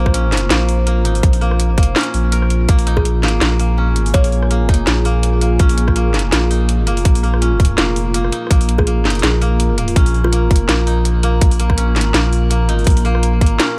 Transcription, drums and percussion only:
0.06 kick, cross-stick
0.14 closed hi-hat
0.32 snare, closed hi-hat
0.37 closed hi-hat
0.50 snare, closed hi-hat
0.69 open hi-hat
0.87 closed hi-hat
1.05 closed hi-hat
1.15 open hi-hat
1.23 kick, closed hi-hat
1.33 open hi-hat
1.41 open hi-hat
1.51 cross-stick
1.60 closed hi-hat
1.78 kick, closed hi-hat
1.83 closed hi-hat
1.96 snare, closed hi-hat
1.98 closed hi-hat
2.01 closed hi-hat
2.03 closed hi-hat
2.14 open hi-hat
2.32 closed hi-hat
2.42 cross-stick
2.50 closed hi-hat
2.69 kick, closed hi-hat
2.79 open hi-hat
2.87 closed hi-hat
2.97 kick, cross-stick
3.05 closed hi-hat
3.23 snare, closed hi-hat
3.28 closed hi-hat
3.41 snare, closed hi-hat
3.59 open hi-hat
3.96 closed hi-hat
4.06 open hi-hat
4.14 kick, closed hi-hat
4.24 open hi-hat
4.32 open hi-hat
4.43 cross-stick
4.51 closed hi-hat
4.69 kick, closed hi-hat
4.74 closed hi-hat
4.87 snare, closed hi-hat
5.05 open hi-hat
5.23 closed hi-hat
5.41 closed hi-hat
5.59 kick, closed hi-hat
5.69 open hi-hat
5.78 closed hi-hat
5.88 kick, cross-stick
5.96 closed hi-hat
6.14 snare, closed hi-hat
6.19 closed hi-hat
6.32 snare, closed hi-hat
6.51 open hi-hat
6.69 closed hi-hat
6.87 closed hi-hat
6.97 open hi-hat
7.05 kick, closed hi-hat
7.15 open hi-hat
7.24 open hi-hat
7.34 cross-stick
7.42 closed hi-hat
7.60 kick, closed hi-hat
7.65 closed hi-hat
7.78 snare, closed hi-hat
7.96 open hi-hat
8.14 closed hi-hat
8.24 cross-stick
8.32 closed hi-hat
8.47 kick, cross-stick, closed hi-hat
8.61 open hi-hat
8.69 closed hi-hat
8.79 kick, cross-stick
8.87 closed hi-hat
9.05 snare, closed hi-hat
9.10 closed hi-hat
9.15 closed hi-hat
9.19 closed hi-hat
9.23 snare, closed hi-hat
9.42 open hi-hat
9.60 closed hi-hat
9.78 closed hi-hat
9.88 open hi-hat
9.96 kick, closed hi-hat
10.06 open hi-hat
10.14 open hi-hat
10.24 cross-stick
10.33 closed hi-hat
10.51 kick, closed hi-hat
10.56 closed hi-hat
10.69 snare, closed hi-hat
10.87 open hi-hat
11.05 closed hi-hat
11.23 closed hi-hat
11.41 kick, closed hi-hat
11.51 open hi-hat
11.60 closed hi-hat
11.70 kick, cross-stick
11.78 closed hi-hat
11.96 snare, closed hi-hat
12.01 closed hi-hat
12.14 snare, closed hi-hat
12.33 open hi-hat
12.51 closed hi-hat
12.69 closed hi-hat
12.79 open hi-hat
12.84 kick, closed hi-hat, open hi-hat
12.90 open hi-hat
12.97 open hi-hat
13.05 open hi-hat
13.15 cross-stick
13.23 closed hi-hat
13.41 kick, closed hi-hat
13.46 closed hi-hat
13.60 snare, closed hi-hat

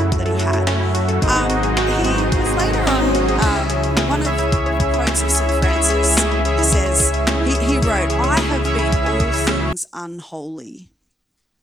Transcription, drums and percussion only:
0.12 kick, closed hi-hat
0.26 closed hi-hat
0.40 closed hi-hat
0.53 closed hi-hat
0.67 snare, closed hi-hat
0.95 closed hi-hat
1.09 closed hi-hat
1.22 kick, closed hi-hat
1.36 closed hi-hat
1.50 closed hi-hat
1.63 closed hi-hat
1.77 snare, closed hi-hat
1.91 closed hi-hat
2.04 closed hi-hat
2.18 closed hi-hat
2.32 kick, closed hi-hat
2.46 closed hi-hat
2.60 closed hi-hat
2.73 closed hi-hat
2.87 snare, closed hi-hat
3.15 closed hi-hat
3.28 closed hi-hat
3.42 kick, closed hi-hat, crash
3.56 closed hi-hat
3.70 closed hi-hat
3.83 closed hi-hat
3.97 snare, clap, closed hi-hat
4.11 closed hi-hat
4.25 closed hi-hat
4.39 closed hi-hat
4.52 kick, closed hi-hat
4.66 closed hi-hat
4.80 kick, closed hi-hat
4.94 closed hi-hat
5.07 snare, clap, closed hi-hat
5.35 closed hi-hat
5.49 closed hi-hat
5.62 kick, closed hi-hat
5.76 closed hi-hat
5.90 closed hi-hat
6.04 closed hi-hat
6.18 snare, clap, closed hi-hat
6.31 closed hi-hat
6.45 closed hi-hat
6.59 closed hi-hat
6.72 kick, closed hi-hat
6.86 closed hi-hat
7.00 kick, closed hi-hat
7.14 closed hi-hat
7.27 snare, clap, closed hi-hat
7.55 closed hi-hat
7.69 closed hi-hat
7.82 kick, closed hi-hat
7.96 closed hi-hat
8.10 closed hi-hat
8.24 closed hi-hat
8.37 snare, clap, closed hi-hat
8.51 closed hi-hat
8.65 closed hi-hat
8.79 closed hi-hat
8.92 kick, closed hi-hat
9.06 closed hi-hat
9.20 kick, closed hi-hat
9.34 closed hi-hat
9.47 snare, clap, closed hi-hat

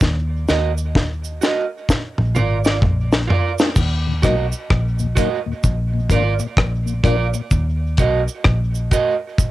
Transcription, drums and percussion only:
0.01 kick, snare, cabasa
0.48 snare, cabasa
0.78 cabasa
0.95 kick, snare
1.24 cabasa
1.42 snare, cabasa
1.89 kick, snare, cabasa
2.18 mid tom
2.35 mid tom, cabasa
2.65 snare, cabasa
2.82 kick, floor tom
3.12 snare, cabasa
3.30 floor tom
3.58 snare, cabasa
3.76 kick, crash, cabasa
4.23 kick, cross-stick, closed hi-hat, cabasa
4.52 cabasa
4.70 kick, cross-stick
4.99 cabasa
5.17 kick, closed hi-hat, cabasa
5.64 kick, cabasa
6.10 kick, closed hi-hat, cabasa
6.39 cabasa
6.57 kick, cross-stick
6.87 cabasa
7.04 kick, closed hi-hat
7.34 cabasa
7.51 kick, cabasa
7.97 kick, closed hi-hat, cabasa
8.28 cabasa
8.44 kick, cross-stick
8.75 cabasa
8.91 kick, closed hi-hat, cabasa
9.38 kick, cabasa

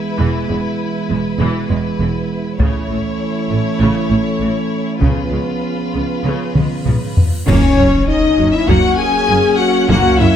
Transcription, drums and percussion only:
2.60 taiko
5.01 taiko
6.55 taiko mid
6.86 taiko low-mid
7.17 taiko low
7.48 concert bass drum, taiko, crash
8.69 taiko
9.90 taiko

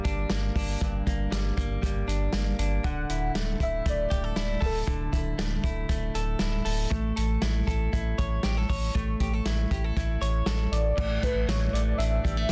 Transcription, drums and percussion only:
0.05 kick, closed hi-hat
0.30 snare, closed hi-hat
0.56 kick, open hi-hat
0.81 kick, closed hi-hat
1.07 kick, closed hi-hat
1.32 snare, closed hi-hat
1.58 kick, closed hi-hat
1.83 kick, closed hi-hat
2.09 closed hi-hat
2.33 snare, closed hi-hat
2.59 closed hi-hat
2.84 kick, closed hi-hat
3.10 closed hi-hat
3.35 snare, closed hi-hat
3.60 kick, closed hi-hat
3.86 kick, closed hi-hat
4.11 kick, closed hi-hat
4.36 snare, closed hi-hat
4.62 kick, open hi-hat
4.87 kick, closed hi-hat
5.13 kick, closed hi-hat
5.39 snare, closed hi-hat
5.64 kick, closed hi-hat
5.89 kick, closed hi-hat
6.15 closed hi-hat
6.39 snare, closed hi-hat
6.65 open hi-hat
6.91 kick, closed hi-hat
7.17 closed hi-hat
7.42 snare, closed hi-hat
7.68 kick, closed hi-hat
7.93 kick, closed hi-hat
8.18 kick, closed hi-hat
8.43 snare, closed hi-hat
8.70 kick, open hi-hat
8.95 kick, closed hi-hat
9.20 kick, closed hi-hat
9.46 snare, closed hi-hat
9.71 kick, closed hi-hat
9.97 kick, closed hi-hat
10.22 closed hi-hat
10.46 snare, closed hi-hat
10.73 closed hi-hat
10.98 kick, crash
11.23 kick, closed hi-hat
11.49 snare, closed hi-hat
11.75 closed hi-hat
12.00 closed hi-hat
12.25 kick, closed hi-hat

